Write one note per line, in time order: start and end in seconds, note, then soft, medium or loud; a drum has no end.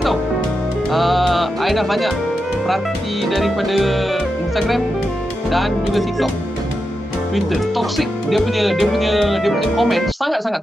0.00 0.42 A1 medium
0.00 0.31 F#2 soft
0.00 0.31 D#3 medium
0.00 0.27 F#3 loud
0.00 0.31 A3 medium
0.00 0.27 C4 medium
0.00 0.26 D#4 medium
0.00 0.27 A4 loud
0.00 ride medium
0.04 0.32 C4 medium
0.04 0.73 D#4 medium
0.29 0.43 D#3 medium
0.29 0.83 F#3 loud
0.29 0.43 F#3 medium
0.29 0.43 A3 medium
0.29 0.83 C4 medium
0.29 0.43 C4 medium
0.29 0.83 D#4 medium
0.29 0.83 F#4 loud
0.29 0.43 F#4 medium
0.42 0.84 B1 medium
0.42 0.73 F#2 medium
0.42 0.73 D#3 medium
0.42 0.74 A3 medium
0.42 0.74 C4 medium
0.42 hi-hat pedal medium
0.42 ride medium
0.71 0.92 G#4 loud
0.71 ride medium
0.84 1.26 C2 medium
0.84 1.14 C3 soft
0.84 1.10 D3 medium
0.84 1.15 E3 soft
0.84 1.10 G3 medium
0.84 1.11 A#3 medium
0.84 1.16 A#3 medium
0.84 1.11 C4 medium
0.84 1.16 D4 medium
0.84 1.11 E4 medium
0.84 ride medium
0.91 1.16 A4 loud
1.17 1.33 C4 medium
1.26 1.68 D2 medium
1.26 1.57 C3 medium
1.26 1.57 E3 medium
1.26 1.57 A#3 medium
1.26 hi-hat pedal medium
1.26 ride medium
1.31 1.58 D4 medium
1.31 1.60 E4 medium
1.55 1.75 G4 loud
1.55 snare soft
1.68 2.10 E2 medium
1.68 1.98 C3 medium
1.68 1.98 E3 medium
1.68 1.99 A#3 medium
1.68 2.00 D4 medium
1.68 ride medium
1.73 1.98 A4 medium
1.82 snare soft
1.96 2.18 C5 loud
1.96 snare medium
2.10 2.52 F2 medium
2.10 2.40 C3 medium
2.10 2.40 E3 medium
2.10 2.75 E3 medium
2.10 2.40 A#3 medium
2.10 2.75 C4 medium
2.10 2.76 D4 medium
2.10 2.41 D4 medium
2.10 2.75 A#4 loud
2.10 hi-hat pedal medium
2.10 ride medium
2.17 2.44 A#4 loud
2.38 ride medium
2.43 2.60 B4 loud
2.52 2.93 G2 medium
2.52 2.81 C3 soft
2.52 2.82 E3 soft
2.52 2.83 A#3 medium
2.52 2.83 D4 medium
2.52 ride medium
2.58 2.83 C5 medium
2.85 2.92 E5 loud
2.93 3.35 F2 medium
2.93 3.23 C3 medium
2.93 3.24 E3 medium
2.93 3.24 A#3 medium
2.93 3.24 D4 medium
2.93 hi-hat pedal medium
2.93 ride medium
3.20 3.35 D3 medium
3.20 3.75 E3 loud
3.20 3.35 G3 medium
3.20 3.36 A#3 medium
3.20 3.75 C4 medium
3.20 3.36 C4 medium
3.20 3.75 D4 medium
3.20 3.36 E4 medium
3.20 3.75 A#4 loud
3.20 snare soft
3.20 ride medium
3.35 3.62 E2 medium
3.35 3.65 C3 soft
3.35 3.66 E3 soft
3.35 3.67 A#3 medium
3.35 3.67 D4 medium
3.35 ride medium
3.41 3.68 E5 loud
3.63 3.84 G4 medium
3.63 muted upright bass stroke soft
3.63 snare medium
3.77 4.04 C2 medium
3.77 4.07 C3 medium
3.77 4.07 E3 medium
3.77 4.07 A#3 medium
3.77 4.07 D4 medium
3.77 hi-hat pedal medium
3.77 ride medium
3.83 4.08 A#4 medium
4.08 4.26 D5 loud
4.19 4.61 D2 medium
4.19 4.48 D3 soft
4.19 4.49 A3 soft
4.19 4.50 C4 medium
4.19 4.50 F4 medium
4.19 ride medium
4.25 4.53 C5 medium
4.47 kick medium
4.51 4.69 A#4 loud
4.61 5.03 A1 medium
4.61 4.91 D3 medium
4.61 4.91 A3 medium
4.61 4.91 C4 medium
4.61 4.92 F4 medium
4.61 hi-hat pedal medium
4.61 ride medium
4.67 4.92 A4 medium
4.88 5.02 D3 medium
4.88 5.02 F3 medium
4.88 5.03 A3 medium
4.88 5.03 C4 medium
4.88 5.03 F4 medium
4.94 5.09 G4 loud
5.02 5.29 G1 medium
5.02 5.32 D3 medium
5.02 5.33 A3 medium
5.02 5.34 C4 medium
5.02 5.34 F4 medium
5.02 ride medium
5.08 5.36 F4 medium
5.30 muted upright bass stroke soft
5.30 ride medium
5.34 5.51 A3 medium
5.43 5.86 F1 medium
5.43 5.74 D3 medium
5.43 6.09 F3 medium
5.43 5.74 A3 medium
5.43 6.09 C4 medium
5.43 5.74 C4 medium
5.43 6.09 D4 medium
5.43 5.74 F4 medium
5.43 6.09 A4 loud
5.43 hi-hat pedal medium
5.50 5.74 C4 medium
5.75 5.93 E4 loud
5.86 6.28 A1 medium
5.86 6.16 D3 soft
5.86 6.17 A3 medium
5.86 6.17 C4 medium
5.86 6.18 F4 medium
5.86 ride medium
5.91 6.17 F4 loud
6.19 6.27 C4 loud
6.28 6.42 E2 medium
6.28 6.58 D3 medium
6.28 6.58 A3 medium
6.28 6.59 C4 medium
6.28 6.59 F4 medium
6.28 hi-hat pedal medium
6.28 ride medium
6.42 6.56 D2 medium
6.55 6.70 C2 medium
6.55 6.69 D3 medium
6.55 6.70 F3 medium
6.55 6.70 A3 medium
6.55 6.70 C4 medium
6.55 6.70 F4 medium
6.55 snare soft
6.55 ride medium
6.70 7.12 D2 medium
6.70 7.00 D3 medium
6.70 7.00 A3 medium
6.70 7.01 C4 medium
6.70 7.01 F4 medium
6.70 ride medium
7.10 7.54 F2 loud
7.10 7.41 D3 medium
7.10 7.55 F3 medium
7.10 7.41 A3 medium
7.10 7.42 C4 medium
7.10 7.55 C4 medium
7.10 7.55 D4 medium
7.10 7.42 F4 medium
7.10 7.55 A4 loud
7.10 hi-hat pedal medium
7.10 ride medium
7.41 ride medium
7.54 7.96 G2 loud
7.54 7.83 G3 soft
7.54 7.84 B3 medium
7.54 7.85 F4 medium
7.54 7.85 A4 medium
7.54 ride medium
7.59 7.83 A4 loud
7.82 snare medium
7.86 8.02 D4 medium
7.96 8.38 A2 loud
7.96 8.26 G3 medium
7.96 8.27 B3 medium
7.96 8.27 F4 medium
7.96 hi-hat pedal medium
7.96 ride medium
8.00 8.27 F4 medium
8.00 8.28 A4 medium
8.23 8.37 D3 medium
8.23 8.37 G3 medium
8.23 8.37 A3 medium
8.23 8.38 B3 medium
8.23 8.38 F4 medium
8.23 ride medium
8.28 8.47 A4 loud
8.38 8.80 G2 medium
8.38 8.68 G3 medium
8.38 8.68 B3 medium
8.38 8.69 F4 medium
8.38 ride medium
8.42 8.69 A4 medium
8.42 8.69 B4 loud
8.70 8.89 C5 loud
8.80 9.21 D2 loud
8.80 9.10 G3 medium
8.80 9.23 G3 loud
8.80 9.23 B3 medium
8.80 9.10 B3 medium
8.80 9.23 F4 loud
8.80 9.11 F4 medium
8.80 9.23 A4 loud
8.80 9.11 A4 medium
8.80 hi-hat pedal medium
8.80 ride medium
8.88 9.11 D5 loud
9.12 9.30 D#5 loud
9.22 9.63 E2 medium
9.22 9.51 C3 soft
9.22 9.52 A#3 medium
9.22 9.53 D4 medium
9.22 ride medium
9.26 9.53 E4 medium
9.26 9.56 E5 loud
9.48 10.03 D3 medium
9.48 9.59 E3 loud
9.48 10.03 G3 medium
9.48 10.03 A#3 medium
9.48 10.03 C4 medium
9.48 9.60 C4 medium
9.48 9.59 D4 loud
9.48 10.03 E4 medium
9.48 9.60 A#4 loud
9.54 9.71 D5 loud
9.63 10.05 D2 medium
9.63 9.93 C3 medium
9.63 9.94 A#3 medium
9.63 9.94 D4 medium
9.63 9.95 E4 medium
9.63 hi-hat pedal medium
9.63 ride medium
9.69 9.94 A#4 loud
9.91 snare medium
9.91 ride medium
9.96 10.08 C5 loud
10.05 10.12 G1 medium
10.05 10.12 D3 medium
10.05 10.12 G3 medium
10.05 10.12 A3 medium
10.05 10.12 B3 medium
10.05 10.12 F4 medium